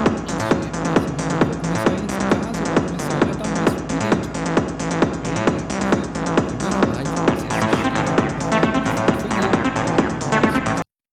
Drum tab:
HH |xxoxxxoxxxoxxxox|xxoxxxoxxxoxxxox|xxoxxxoxxxoxxxox|xxoxxxoxxxoxxxox|
BD |o---o---o---o---|o---o---o---o---|o---o---o---o---|o---o---o---o---|

HH |xxoxxxoxxxoxxxox|xxoxxxoxxxoxxxox|
BD |o---o---o---o---|o---o---o---o---|